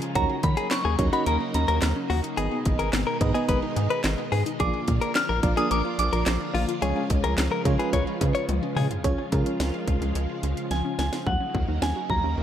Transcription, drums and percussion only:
0.02 closed hi-hat medium
0.15 kick loud
0.15 closed hi-hat medium
0.43 kick loud
0.43 closed hi-hat medium
0.57 closed hi-hat medium
0.71 snare loud
0.71 clap loud
0.71 closed hi-hat medium
0.99 kick loud
0.99 closed hi-hat medium
1.13 closed hi-hat medium
1.26 closed hi-hat medium
1.54 closed hi-hat medium
1.68 closed hi-hat soft
1.82 snare loud
1.82 clap medium
1.82 closed hi-hat medium
2.10 open hi-hat medium
2.24 closed hi-hat medium
2.38 closed hi-hat medium
2.65 kick loud
2.65 closed hi-hat medium
2.79 closed hi-hat medium
2.93 snare loud
2.93 clap loud
2.93 closed hi-hat medium
3.21 kick loud
3.21 closed hi-hat medium
3.35 closed hi-hat soft
3.49 kick medium
3.49 closed hi-hat medium
3.77 closed hi-hat medium
3.90 closed hi-hat soft
4.04 snare loud
4.04 clap medium
4.04 closed hi-hat medium
4.32 open hi-hat medium
4.46 closed hi-hat medium
4.60 kick loud
4.60 closed hi-hat medium
4.88 kick loud
4.88 closed hi-hat medium
5.02 closed hi-hat medium
5.15 snare loud
5.15 clap loud
5.15 closed hi-hat medium
5.43 kick loud
5.43 closed hi-hat medium
5.57 closed hi-hat medium
5.71 closed hi-hat medium
5.99 closed hi-hat medium
6.13 closed hi-hat soft
6.26 snare loud
6.26 clap medium
6.26 closed hi-hat medium
6.55 open hi-hat medium
6.69 closed hi-hat medium
6.82 closed hi-hat medium
7.10 kick loud
7.10 closed hi-hat medium
7.24 closed hi-hat medium
7.38 snare loud
7.38 clap loud
7.38 closed hi-hat medium
7.65 kick loud
7.65 closed hi-hat medium
7.80 closed hi-hat soft
7.93 kick medium
7.93 closed hi-hat medium
8.21 kick medium
8.21 closed hi-hat medium
8.35 closed hi-hat soft
8.49 closed hi-hat medium
8.49 high tom medium
8.77 mid tom medium
8.77 open hi-hat medium
8.90 closed hi-hat medium
8.90 floor tom loud
9.04 kick loud
9.04 closed hi-hat medium
9.32 kick loud
9.32 closed hi-hat medium
9.46 closed hi-hat medium
9.60 snare loud
9.60 closed hi-hat medium
9.88 kick medium
9.88 closed hi-hat medium
10.02 closed hi-hat soft
10.15 closed hi-hat medium
10.43 closed hi-hat medium
10.57 closed hi-hat soft
10.71 snare medium
10.71 closed hi-hat medium
10.99 snare medium
10.99 closed hi-hat medium
11.13 snare medium
11.13 closed hi-hat medium
11.27 kick loud
11.55 kick loud
11.82 snare loud
12.10 kick loud

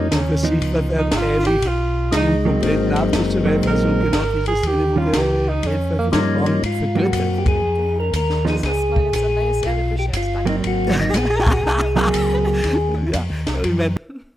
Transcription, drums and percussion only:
0.11 kick soft
0.11 snare medium
0.11 hi-hat pedal medium
0.11 ride medium
0.45 ride soft
0.61 kick soft
0.61 ride medium
1.11 kick soft
1.11 snare medium
1.11 hi-hat pedal medium
1.11 ride medium
1.45 ride soft
1.62 kick soft
1.62 ride medium
2.12 kick soft
2.12 snare medium
2.12 hi-hat pedal medium
2.12 ride medium
2.63 kick soft
2.63 ride medium
2.96 ride medium
3.13 kick soft
3.13 snare medium
3.13 hi-hat pedal medium
3.13 ride medium
3.63 kick soft
3.63 ride medium
4.13 kick soft
4.13 snare medium
4.13 hi-hat pedal medium
4.13 ride medium
4.46 ride soft
4.63 kick soft
4.63 ride medium
5.13 kick soft
5.13 snare medium
5.13 hi-hat pedal medium
5.13 ride medium
5.63 kick soft
5.63 ride medium
6.13 kick soft
6.13 snare medium
6.13 hi-hat pedal medium
6.13 ride medium
6.46 ride soft
6.63 kick soft
6.63 ride medium
7.13 kick soft
7.13 hi-hat pedal medium
7.13 ride medium
7.46 kick medium
7.46 ride medium
8.13 kick soft
8.13 hi-hat pedal medium
8.13 ride medium
8.30 snare soft
8.46 snare soft
8.63 kick soft
8.63 snare soft
8.63 ride medium
8.96 kick medium
9.13 kick soft
9.13 hi-hat pedal medium
9.13 ride medium
9.63 kick soft
9.63 ride soft
10.13 kick soft
10.13 hi-hat pedal medium
10.13 ride medium
10.47 ride soft
10.64 kick soft
10.64 ride medium
11.14 kick soft
11.14 hi-hat pedal medium
11.14 ride medium
11.47 kick medium
11.47 ride medium
12.14 kick soft
12.14 hi-hat pedal medium
12.14 ride medium
12.64 kick soft
12.64 ride medium
13.13 kick soft
13.13 hi-hat pedal medium
13.13 ride medium
13.47 snare soft
13.47 ride soft
13.64 kick soft
13.64 ride medium

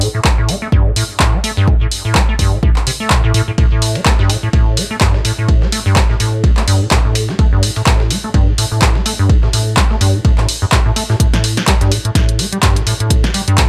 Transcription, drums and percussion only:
0.01 open hi-hat loud
0.24 kick loud
0.24 clap loud
0.49 open hi-hat medium
0.72 kick loud
0.96 open hi-hat loud
1.20 kick loud
1.20 clap loud
1.44 open hi-hat medium
1.68 kick loud
1.92 open hi-hat loud
2.15 kick loud
2.15 clap loud
2.39 kick medium
2.39 open hi-hat medium
2.63 kick loud
2.76 clap soft
2.87 open hi-hat loud
3.10 kick loud
3.10 clap loud
3.34 open hi-hat medium
3.58 kick loud
3.58 ride medium
3.82 open hi-hat loud
3.82 ride medium
3.95 ride soft
4.05 kick loud
4.05 snare loud
4.05 clap loud
4.05 ride medium
4.19 snare medium
4.29 open hi-hat medium
4.29 ride medium
4.53 kick loud
4.53 ride medium
4.77 open hi-hat loud
4.77 ride medium
5.01 kick loud
5.01 snare loud
5.01 clap loud
5.01 ride medium
5.14 snare soft
5.25 open hi-hat medium
5.25 ride medium
5.49 kick loud
5.49 ride medium
5.62 snare soft
5.72 open hi-hat loud
5.72 ride medium
5.96 kick loud
5.96 snare loud
5.96 clap loud
5.96 ride medium
6.10 snare soft
6.20 open hi-hat medium
6.20 ride medium
6.44 kick loud
6.44 ride medium
6.57 snare soft
6.57 clap soft
6.68 open hi-hat medium
6.68 open hi-hat loud
6.91 kick loud
6.91 snare loud
6.91 clap loud
6.91 ride medium
7.15 open hi-hat loud
7.15 ride medium
7.29 snare soft
7.39 kick loud
7.39 ride medium
7.63 open hi-hat loud
7.63 ride medium
7.76 ride soft
7.86 kick loud
7.86 snare loud
7.86 clap loud
7.86 ride medium
8.00 snare medium
8.10 open hi-hat medium
8.10 ride medium
8.34 kick loud
8.34 ride medium
8.58 open hi-hat loud
8.58 ride medium
8.82 kick loud
8.82 snare loud
8.82 clap loud
8.82 ride medium
8.95 snare soft
9.06 open hi-hat loud
9.06 ride medium
9.30 kick loud
9.30 ride medium
9.43 snare soft
9.53 open hi-hat loud
9.53 ride medium
9.77 kick loud
9.77 snare loud
9.77 clap loud
9.77 ride medium
9.91 snare soft
10.01 open hi-hat medium
10.01 ride medium
10.25 kick loud
10.25 ride medium
10.38 snare soft
10.38 clap soft
10.49 open hi-hat medium
10.49 open hi-hat loud
10.72 kick loud
10.72 snare loud
10.72 clap loud
10.72 ride medium
10.96 open hi-hat loud
10.96 ride medium
11.10 snare soft
11.20 kick loud
11.20 closed hi-hat medium
11.20 ride medium
11.34 snare medium
11.34 closed hi-hat soft
11.44 open hi-hat loud
11.44 ride medium
11.57 snare medium
11.57 closed hi-hat soft
11.57 ride soft
11.67 kick loud
11.67 snare loud
11.67 clap loud
11.67 closed hi-hat medium
11.67 ride medium
11.81 snare medium
11.81 closed hi-hat soft
11.91 open hi-hat medium
11.91 ride medium
12.05 closed hi-hat soft
12.15 kick loud
12.15 snare medium
12.15 closed hi-hat medium
12.15 ride medium
12.29 closed hi-hat soft
12.39 open hi-hat loud
12.39 ride medium
12.53 closed hi-hat soft
12.63 kick loud
12.63 snare loud
12.63 clap loud
12.63 closed hi-hat medium
12.63 ride loud
12.76 snare soft
12.76 closed hi-hat soft
12.87 open hi-hat medium
12.87 ride medium
13.00 closed hi-hat soft
13.10 kick loud
13.10 closed hi-hat medium
13.10 ride medium
13.24 snare soft
13.24 snare medium
13.24 closed hi-hat soft
13.34 open hi-hat loud
13.34 ride medium
13.48 closed hi-hat soft
13.58 kick loud
13.58 snare loud
13.58 clap loud
13.58 closed hi-hat medium
13.58 ride medium

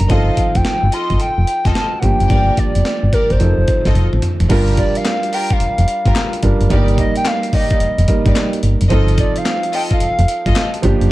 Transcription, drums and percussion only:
0.10 kick loud
0.10 closed hi-hat medium
0.37 kick medium
0.37 closed hi-hat medium
0.55 kick medium
0.55 closed hi-hat medium
0.65 snare loud
0.65 closed hi-hat medium
0.92 closed hi-hat medium
1.10 kick medium
1.10 closed hi-hat soft
1.20 closed hi-hat medium
1.47 closed hi-hat medium
1.65 kick medium
1.65 snare medium
1.65 closed hi-hat soft
1.75 snare loud
1.75 closed hi-hat medium
2.03 kick medium
2.03 closed hi-hat medium
2.20 closed hi-hat soft
2.30 kick loud
2.30 closed hi-hat medium
2.57 kick medium
2.57 closed hi-hat medium
2.75 closed hi-hat medium
2.85 snare loud
2.85 closed hi-hat medium
3.13 kick medium
3.13 closed hi-hat medium
3.30 kick medium
3.30 closed hi-hat soft
3.40 closed hi-hat medium
3.68 kick medium
3.68 closed hi-hat medium
3.85 kick medium
3.85 snare medium
3.85 closed hi-hat medium
3.95 closed hi-hat medium
3.95 high tom medium
4.13 mid tom medium
4.22 closed hi-hat medium
4.22 mid tom medium
4.40 closed hi-hat medium
4.40 floor tom medium
4.50 kick loud
4.50 closed hi-hat medium
4.50 crash medium
4.68 closed hi-hat soft
4.77 kick medium
4.77 closed hi-hat medium
4.95 closed hi-hat medium
5.05 snare loud
5.05 clap medium
5.05 closed hi-hat medium
5.23 closed hi-hat soft
5.33 open hi-hat medium
5.50 kick medium
5.50 closed hi-hat soft
5.60 closed hi-hat medium
5.78 closed hi-hat soft
5.88 closed hi-hat medium
6.06 kick loud
6.06 closed hi-hat medium
6.15 snare loud
6.15 clap medium
6.15 closed hi-hat medium
6.33 closed hi-hat medium
6.43 kick medium
6.43 closed hi-hat medium
6.61 closed hi-hat soft
6.70 kick loud
6.70 closed hi-hat medium
6.88 closed hi-hat soft
6.98 kick loud
6.98 closed hi-hat medium
7.16 closed hi-hat medium
7.25 snare loud
7.25 clap medium
7.25 closed hi-hat medium
7.43 closed hi-hat soft
7.53 kick loud
7.53 open hi-hat medium
7.70 kick medium
7.70 closed hi-hat soft
7.80 closed hi-hat medium
7.98 closed hi-hat soft
8.08 kick loud
8.08 closed hi-hat medium
8.26 kick medium
8.26 closed hi-hat medium
8.36 snare loud
8.36 clap medium
8.36 closed hi-hat medium
8.53 closed hi-hat soft
8.63 closed hi-hat medium
8.81 closed hi-hat medium
8.90 kick loud
8.90 closed hi-hat medium
9.08 closed hi-hat soft
9.18 kick loud
9.18 closed hi-hat medium
9.36 closed hi-hat medium
9.45 snare loud
9.45 clap medium
9.45 closed hi-hat medium
9.63 closed hi-hat soft
9.73 open hi-hat medium
9.91 kick medium
9.91 closed hi-hat soft
10.00 closed hi-hat medium
10.19 closed hi-hat medium
10.28 closed hi-hat medium
10.46 kick medium
10.46 closed hi-hat medium
10.56 snare loud
10.56 clap medium
10.56 closed hi-hat medium
10.74 closed hi-hat medium
10.83 kick loud
10.83 closed hi-hat medium
11.01 closed hi-hat medium

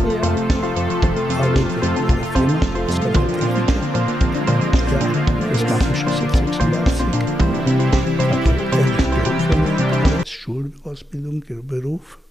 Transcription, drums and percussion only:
0.10 closed hi-hat medium
0.23 closed hi-hat loud
0.37 closed hi-hat medium
0.50 kick loud
0.50 snare loud
0.50 closed hi-hat medium
0.63 closed hi-hat medium
0.76 closed hi-hat medium
0.90 closed hi-hat medium
1.02 kick loud
1.02 closed hi-hat medium
1.02 high tom medium
1.16 closed hi-hat medium
1.30 closed hi-hat medium
1.43 closed hi-hat medium
1.56 kick loud
1.56 snare loud
1.56 closed hi-hat medium
1.69 closed hi-hat medium
1.83 closed hi-hat loud
1.96 closed hi-hat medium
2.09 kick loud
2.09 closed hi-hat medium
2.23 closed hi-hat medium
2.36 kick medium
2.36 closed hi-hat loud
2.49 closed hi-hat medium
2.62 kick loud
2.62 snare loud
2.62 closed hi-hat medium
2.75 closed hi-hat medium
2.88 closed hi-hat medium
3.01 closed hi-hat medium
3.15 kick loud
3.15 closed hi-hat medium
3.15 high tom medium
3.28 closed hi-hat medium
3.41 closed hi-hat medium
3.55 closed hi-hat soft
3.68 kick loud
3.68 snare loud
3.68 closed hi-hat medium
3.82 closed hi-hat medium
3.95 closed hi-hat medium
4.08 closed hi-hat soft
4.20 kick loud
4.20 closed hi-hat medium
4.34 closed hi-hat medium
4.47 closed hi-hat medium
4.61 closed hi-hat medium
4.73 kick loud
4.73 snare loud
4.73 closed hi-hat medium
4.88 closed hi-hat medium
5.01 closed hi-hat medium
5.14 closed hi-hat medium
5.27 kick loud
5.27 closed hi-hat medium
5.27 high tom medium
5.41 closed hi-hat medium
5.54 closed hi-hat loud
5.68 closed hi-hat medium
5.81 kick loud
5.81 snare loud
5.81 closed hi-hat medium
5.94 closed hi-hat medium
6.08 closed hi-hat medium
6.20 closed hi-hat soft
6.34 kick loud
6.34 closed hi-hat medium
6.47 closed hi-hat medium
6.60 kick medium
6.60 closed hi-hat medium
6.73 closed hi-hat medium
6.86 kick loud
6.86 snare loud
6.86 closed hi-hat medium
7.00 closed hi-hat soft
7.13 closed hi-hat loud
7.27 closed hi-hat medium
7.40 kick loud
7.40 closed hi-hat medium
7.40 high tom medium
7.54 closed hi-hat medium
7.67 closed hi-hat medium
7.80 closed hi-hat medium
7.92 kick loud
7.92 snare loud
7.92 closed hi-hat medium
8.07 closed hi-hat soft
8.20 closed hi-hat medium
8.33 closed hi-hat medium
8.46 kick loud
8.46 closed hi-hat medium
8.58 closed hi-hat soft
8.72 closed hi-hat loud
8.87 closed hi-hat soft
8.99 kick loud
8.99 snare loud
8.99 closed hi-hat medium
9.12 closed hi-hat medium
9.25 closed hi-hat loud
9.39 closed hi-hat medium
9.52 kick loud
9.52 closed hi-hat medium
9.52 high tom medium
9.66 closed hi-hat medium
9.78 closed hi-hat loud
9.93 closed hi-hat medium
10.05 kick loud
10.05 snare loud
10.05 closed hi-hat medium
10.19 closed hi-hat medium

